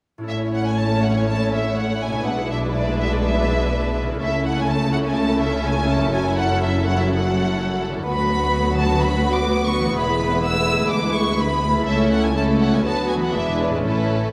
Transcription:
0.18 harp A2 C#4 E4
0.23 harp A4
0.27 double bass section A1, cello section A2, viola section A3 C#4, violin section E4 C#5 E5
0.54 violin section F#5
0.67 violin section G#5
0.79 violin section A5
1.03 violin section F#5
1.16 violin section G#5
1.27 violin section A5
1.53 violin section E5
1.77 violin section F#5
2.02 violin section G#5
2.07 harp B2
2.12 harp D4
2.16 harp E4
2.21 harp G#4
2.25 double bass section B1, cello section B2, viola section G#3 D4, violin section B4 F#5
2.51 violin section E5
2.75 violin section D5
2.99 violin section E5
3.13 violin section D5
3.24 violin section E5
4.03 harp C#3
4.08 harp C#4
4.12 harp E4
4.17 harp A4
4.21 double bass section C#2, cello section C#3, viola section A3 C#4, violin section E4 A4 E5
4.45 violin section F#5
4.59 violin section G#5
4.69 violin section A5
4.93 violin section F#5
5.06 violin section G#5
5.17 violin section A5
5.41 violin section E5
5.65 violin section G#5
5.90 violin section A5
5.96 harp F#2
6.01 harp C#4
6.05 harp E4
6.10 harp A4
6.14 double bass section F#1, cello section F#2, viola section F#3, violin section G#5
6.38 violin section F#5
6.63 violin section E5
6.87 violin section F#5
7.00 violin section E5
7.12 violin section F#5
7.89 harp D3
7.94 harp B3
7.98 harp F#4
8.03 harp B4, violin section B5
8.07 cello section D2, double bass section D2, viola section F#3 B3, violin section F#4 B4
8.79 violin section A5
9.03 violin section B5
9.35 violin section D6
9.67 violin section C#6
9.80 harp E3
9.85 harp B3
9.89 harp E4
9.94 harp G#4
9.98 double bass section E1, cello section E2, viola section G#3, violin section E4 B5
10.46 violin section E6
10.74 harp D3
10.79 harp B3
10.83 harp E4
10.88 harp G#4
10.92 cello section D2, double bass section D2, violin section D6
11.17 violin section C#6
11.40 violin section B5
11.70 harp C#3
11.74 harp A3
11.79 harp E4
11.83 harp A4, violin section A4
11.87 double bass section C#2, cello section C#2, viola section A3 C#4, violin section E4 E5
12.12 violin section F#5
12.25 violin section G#5
12.36 viola section A3 C#4, violin section E4 A4 A5
12.60 violin section F#5
12.66 harp D3
12.70 harp B3, violin section G#5
12.75 harp D4
12.79 harp F#4
12.84 cello section D2, double bass section D2, viola section F#3 B3, violin section F#4 B4 A5
13.09 violin section G#5
13.16 harp E3
13.20 harp B3, violin section F#5
13.25 harp D4
13.29 harp G#4
13.34 double bass section E1, cello section E2, viola section G#3 D4, violin section E4 B4 E5
13.61 violin section C#5
13.67 harp A2
13.71 harp A3, violin section B4
13.76 harp C#4
13.80 harp A4
13.85 double bass section A1, cello section A2, viola section A3 C#4, violin section E4 A4 B4

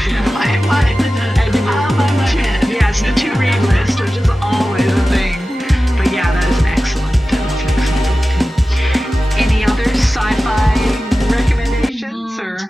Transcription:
Already playing: 808-style bass G1, analog synth pad G3 A#3 D4 F4 A#4, synth texture C5 C6
0.09 ride
0.26 snare, ride
0.45 808-style bass G2, ride
0.63 ride
0.72 snare
0.81 kick, ride
0.99 snare, ride
1.17 snare, ride
1.35 analog synth pad G3 A#3 D4 F4 A#4, kick, ride
1.53 snare, ride
1.72 ride
1.89 808-style bass G2, ride
1.99 snare
2.08 ride
2.17 snare
2.26 808-style bass G1, ride
2.44 ride
2.62 snare, ride
2.72 snare
2.80 808-style bass G1, analog synth pad G3 A#3 D4 F4 A#4, kick, ride
2.98 ride
3.17 snare, ride
3.34 808-style bass G2, ride
3.52 ride
3.62 snare
3.70 kick, ride
3.88 snare, ride
4.07 snare, ride
4.24 analog synth pad G3 A#3 D4 F4 A#4, kick, ride
4.42 ride
4.52 snare
4.60 snare, ride
4.78 808-style bass G2, snare, ride
4.88 snare, ride
4.96 808-style bass A#1, snare, ride
5.06 snare, ride
5.10 snare, ride
5.15 808-style bass D1, snare, ride
5.33 ride
5.60 ride
5.69 808-style bass C2, analog synth pad C4 D#4 G4 A#4 D#5, synth texture A#4 A#5, kick, ride, shaker
5.87 ride, shaker
6.05 snare, ride, shaker
6.23 808-style bass G1, ride, shaker
6.33 closed hi-hat
6.41 ride, shaker
6.51 snare
6.59 kick, ride, shaker
6.68 closed hi-hat
6.77 snare, ride, shaker
6.96 snare, ride, shaker
7.05 snare
7.13 analog synth pad C4 D#4 G4 A#4 D#5, kick, ride, shaker
7.23 closed hi-hat
7.31 snare, ride, shaker
7.49 snare, ride, shaker
7.68 808-style bass G1, ride, shaker
7.77 snare
7.86 ride, shaker
7.95 snare
8.04 808-style bass C2, ride, shaker
8.23 ride, shaker
8.40 snare, ride, shaker
8.49 snare
8.58 808-style bass C2, analog synth pad C4 D#4 G4 A#4 D#5, kick, ride, shaker
8.76 ride, shaker
8.94 snare, ride, shaker
9.12 808-style bass G1, ride, shaker
9.23 closed hi-hat
9.31 ride, shaker
9.40 snare
9.49 kick, ride, shaker
9.58 closed hi-hat
9.67 snare, ride, shaker
9.84 snare, ride, shaker
9.94 snare, ride
9.98 snare, ride
10.02 analog synth pad C4 D#4 G4 A#4 D#5, kick, ride, shaker
10.12 closed hi-hat
10.21 ride, shaker
10.30 snare
10.38 snare, ride, shaker
10.57 808-style bass G1, snare, ride, shaker
10.66 kick, snare
10.75 snare, ride, shaker
10.80 snare, ride
10.84 snare, ride
10.89 snare, ride
10.93 ride, shaker
11.11 808-style bass G1, snare, ride, shaker
11.20 snare, ride
11.29 snare, ride, shaker
11.38 snare, ride
11.47 808-style bass G1, analog synth pad G3 A#3 D4 F4 A#4, kick, ride, shaker
11.65 ride, shaker
11.83 snare, ride, shaker

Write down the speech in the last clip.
Yeah. my, my, the, And the you- pile my Two- bed. yes, the to read list, which is always a thing. But yeah, that is an excellent. Uh, that's an excellent book too. Any other sci-fi recommendations or?